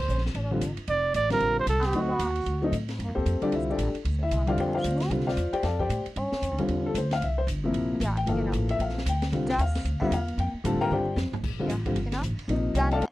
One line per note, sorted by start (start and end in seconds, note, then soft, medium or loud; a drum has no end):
0.00 0.23 C5 medium
0.08 0.34 A#1 medium
0.08 hi-hat pedal medium
0.18 snare soft
0.26 snare soft
0.35 0.60 A1 medium
0.35 ride medium
0.51 0.60 D3 medium
0.51 0.61 G3 medium
0.51 0.61 C4 medium
0.51 0.61 F4 medium
0.61 0.76 G1 medium
0.61 hi-hat pedal medium
0.61 ride medium
0.77 muted upright bass stroke soft
0.77 ride medium
0.87 1.13 F1 medium
0.87 1.13 D5 loud
0.87 ride medium
1.14 1.40 A1 loud
1.14 1.30 D5 loud
1.14 hi-hat pedal medium
1.14 ride medium
1.30 1.65 D3 medium
1.30 1.65 G3 medium
1.30 1.65 C4 medium
1.30 1.66 F4 medium
1.30 1.56 A#4 loud
1.30 snare medium
1.30 ride soft
1.40 1.66 A#1 medium
1.40 ride medium
1.59 1.68 C5 loud
1.67 1.92 C2 loud
1.67 1.87 A4 medium
1.67 hi-hat pedal medium
1.67 ride medium
1.82 1.97 G4 medium
1.82 snare soft
1.82 ride soft
1.93 2.19 D2 medium
1.93 2.08 F#3 medium
1.93 2.08 A3 medium
1.93 2.09 C4 soft
1.93 2.09 D#4 medium
1.93 2.74 F#4 medium
1.93 ride medium
2.19 2.45 D#2 medium
2.19 hi-hat pedal medium
2.19 ride medium
2.35 ride soft
2.46 2.71 D2 medium
2.46 ride medium
2.62 2.71 F#3 medium
2.62 2.72 A3 medium
2.62 2.72 C4 medium
2.62 2.73 D#4 medium
2.72 2.98 A2 medium
2.72 hi-hat pedal medium
2.72 ride medium
2.88 snare soft
2.88 ride soft
2.99 3.08 G2 medium
2.99 ride medium
3.08 3.16 F2 soft
3.15 3.25 D2 medium
3.15 3.40 C4 medium
3.15 3.40 G4 medium
3.15 3.40 A4 medium
3.15 3.40 C5 medium
3.26 3.40 F2 loud
3.26 hi-hat pedal medium
3.26 ride medium
3.41 3.76 D3 medium
3.41 3.76 G3 medium
3.41 3.77 C4 medium
3.41 3.52 D4 medium
3.41 3.77 F4 medium
3.41 3.52 G4 medium
3.41 3.52 A4 medium
3.41 3.52 D5 medium
3.41 muted upright bass stroke soft
3.41 ride soft
3.52 3.78 C2 medium
3.52 3.68 E4 medium
3.52 3.68 E5 medium
3.52 ride medium
3.70 3.94 D4 medium
3.70 3.94 G4 medium
3.70 3.94 A4 medium
3.70 3.94 D5 medium
3.78 3.93 A1 medium
3.78 hi-hat pedal medium
3.78 ride medium
3.95 ride soft
4.05 4.30 D2 medium
4.05 ride medium
4.23 4.47 E4 medium
4.23 4.46 E5 medium
4.31 4.56 C2 medium
4.31 hi-hat pedal medium
4.31 ride medium
4.47 4.82 D3 medium
4.47 4.82 G3 medium
4.47 4.82 C4 medium
4.47 4.74 F4 medium
4.47 4.58 C5 medium
4.47 4.58 D5 medium
4.47 4.58 F5 medium
4.47 ride soft
4.57 4.83 F2 medium
4.57 4.74 G4 medium
4.57 4.73 C5 medium
4.57 4.73 D5 medium
4.57 4.74 G5 medium
4.57 ride medium
4.75 4.99 F4 medium
4.75 4.99 C5 medium
4.75 4.99 D5 medium
4.75 4.99 F5 medium
4.84 5.09 D2 medium
4.84 hi-hat pedal medium
4.84 ride medium
5.00 snare medium
5.00 ride soft
5.10 5.36 C2 medium
5.10 5.25 D3 medium
5.10 5.25 G3 medium
5.10 5.26 C4 medium
5.10 5.26 F4 medium
5.10 ride medium
5.20 snare soft
5.27 5.52 F4 medium
5.27 5.52 C5 medium
5.27 5.52 D5 medium
5.27 5.51 F5 medium
5.27 snare soft
5.37 5.52 E2 medium
5.37 hi-hat pedal medium
5.37 ride medium
5.53 5.63 G4 medium
5.53 5.63 C5 medium
5.53 5.62 D5 medium
5.53 5.63 G5 loud
5.53 muted upright bass stroke soft
5.53 ride soft
5.63 5.89 F2 medium
5.63 5.79 A4 medium
5.63 5.79 D5 medium
5.63 5.79 F5 medium
5.63 5.79 A5 medium
5.63 snare soft
5.63 ride medium
5.79 6.04 G4 medium
5.79 6.04 C5 medium
5.79 6.04 D5 medium
5.79 6.04 G5 medium
5.79 kick medium
5.89 6.04 A2 medium
5.89 hi-hat pedal medium
5.89 ride medium
6.06 muted upright bass stroke soft
6.06 ride medium
6.16 6.31 G2 medium
6.16 ride medium
6.32 muted upright bass stroke soft
6.32 snare medium
6.42 6.51 F2 medium
6.42 hi-hat pedal medium
6.42 ride medium
6.51 6.59 D2 medium
6.58 6.68 C2 medium
6.58 6.93 D3 medium
6.58 6.94 G3 medium
6.58 6.94 C4 medium
6.58 6.94 F4 medium
6.58 ride soft
6.68 6.94 E2 medium
6.68 ride medium
6.86 6.96 A4 medium
6.94 7.20 D2 medium
6.94 7.12 C5 medium
6.94 hi-hat pedal medium
6.94 ride medium
7.11 7.22 F5 loud
7.11 snare medium
7.11 ride soft
7.21 7.46 C2 medium
7.21 7.38 E5 medium
7.21 ride medium
7.38 7.44 C5 medium
7.47 7.73 G1 loud
7.47 hi-hat pedal medium
7.47 ride medium
7.64 7.99 C3 medium
7.64 7.99 F3 medium
7.64 7.99 A#3 medium
7.64 8.00 E4 medium
7.73 7.99 A#1 medium
7.73 ride medium
8.00 8.26 A1 loud
8.00 hi-hat pedal medium
8.00 ride medium
8.17 8.27 G5 loud
8.17 ride soft
8.26 8.52 G1 medium
8.26 9.00 E3 medium
8.26 9.00 F3 medium
8.26 9.00 A#3 medium
8.26 9.01 A4 medium
8.26 8.68 F5 medium
8.26 ride medium
8.52 8.78 A1 loud
8.52 hi-hat pedal medium
8.52 ride medium
8.69 8.80 E5 loud
8.69 ride medium
8.79 9.05 A#1 medium
8.79 9.05 F5 medium
8.79 ride medium
8.89 snare soft
8.98 snare soft
9.06 9.31 D2 loud
9.06 9.23 G5 medium
9.06 hi-hat pedal medium
9.06 ride medium
9.22 snare medium
9.22 ride medium
9.32 9.58 C2 medium
9.32 9.47 D3 medium
9.32 9.47 G3 medium
9.32 9.48 C4 medium
9.32 9.48 F4 medium
9.32 ride medium
9.49 9.59 G5 loud
9.49 snare medium
9.58 9.84 D#2 loud
9.58 9.99 F5 medium
9.58 hi-hat pedal medium
9.58 ride medium
9.75 snare medium
9.75 ride soft
9.84 10.00 D2 medium
9.84 ride medium
10.01 10.11 D3 medium
10.01 10.11 G3 medium
10.01 10.11 C4 medium
10.01 10.12 F4 medium
10.01 10.11 E5 medium
10.01 muted upright bass stroke soft
10.01 kick medium
10.11 10.37 E2 medium
10.11 10.37 F5 medium
10.11 hi-hat pedal medium
10.11 ride medium
10.28 ride soft
10.38 10.53 F2 medium
10.38 10.49 G5 medium
10.38 ride medium
10.54 muted upright bass stroke soft
10.64 10.90 A2 loud
10.64 11.03 D3 medium
10.64 11.04 G3 medium
10.64 11.04 C4 medium
10.64 11.04 F4 medium
10.64 10.81 A4 medium
10.64 10.81 A5 medium
10.64 hi-hat pedal medium
10.64 ride medium
10.81 10.91 A#4 medium
10.81 10.91 F5 medium
10.81 10.91 G5 loud
10.81 10.91 A#5 loud
10.91 11.16 G2 medium
10.91 11.16 G4 medium
10.91 11.16 C5 medium
10.91 11.16 D5 medium
10.91 11.16 G5 medium
10.91 mid tom medium
11.16 11.31 F2 medium
11.16 snare medium
11.16 hi-hat pedal medium
11.32 muted upright bass stroke soft
11.32 floor tom medium
11.44 11.68 A#1 medium
11.44 kick medium
11.44 crash medium
11.59 11.69 D3 medium
11.59 11.69 G3 medium
11.59 11.69 C4 medium
11.59 11.70 F4 medium
11.69 11.95 A1 medium
11.69 hi-hat pedal medium
11.69 ride medium
11.86 11.95 D3 medium
11.86 11.95 G3 medium
11.86 11.95 C4 medium
11.86 11.96 F4 medium
11.86 kick medium
11.86 ride soft
11.95 12.21 G1 medium
11.95 ride medium
12.12 snare medium
12.12 ride medium
12.22 12.37 A1 medium
12.22 hi-hat pedal medium
12.39 ride soft
12.48 12.74 A#1 medium
12.48 13.06 C3 medium
12.48 13.06 F3 medium
12.48 13.06 A#3 medium
12.48 13.06 D#4 medium
12.48 ride medium
12.74 13.00 C2 medium
12.74 12.91 G4 medium
12.74 12.91 G5 medium
12.74 hi-hat pedal medium
12.74 ride medium
12.91 13.02 A4 medium
12.91 13.02 D5 medium
12.91 13.02 F5 loud
12.91 13.02 A5 loud
12.91 ride soft
13.01 13.06 D2 medium
13.01 ride medium